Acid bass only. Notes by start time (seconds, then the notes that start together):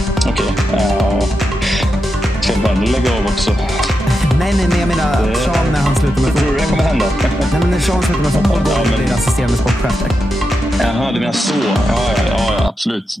0.07 G3
0.17 G3
0.27 G3
0.38 G4
0.69 A3
0.79 G3
1.00 A3
1.10 G3
1.21 G4
1.31 A3
1.41 A3
1.52 G4
1.62 G3
1.72 G3
1.83 G3
1.93 G3
2.03 G4
2.34 A3
2.45 G3
2.65 A3
2.76 G3
2.86 G4
2.96 A3
3.07 A3
3.17 G4
3.27 G3
3.38 G3
3.48 G3
3.59 G3
3.69 G4
4.00 A3
4.10 G3
4.31 A3
4.41 G3
4.52 G3
4.62 G3
4.72 D4
4.83 G3
4.93 F3
5.03 G3
5.14 G3
5.24 G3
5.34 G4
5.65 A3
5.76 G3
5.96 A3
6.07 G3
6.17 G4
6.28 A3
6.38 A3
6.48 G4
6.59 G3
6.69 G3
6.79 G3
6.90 G3
7.00 G4
7.31 A3
7.41 G3
7.62 A3
7.72 G3
7.83 G4
7.93 A3
8.03 A3
8.14 G4
8.24 G3
8.34 G3
8.45 G3
8.55 G3
8.65 G4
8.96 A3
9.07 G3
9.28 A3
9.38 G3
9.48 G4
9.59 A3
9.69 A3
9.79 G4
9.90 G3
10.00 G3
10.10 G3
10.21 G3
10.31 G4
10.62 A3
10.72 G3
10.93 A3
11.03 G3
11.14 F3
11.24 F3
11.34 A#3
11.45 G3
11.55 G3
11.65 G3
11.76 G3
11.86 G3
11.96 G4
12.27 A3
12.38 G3
12.58 A3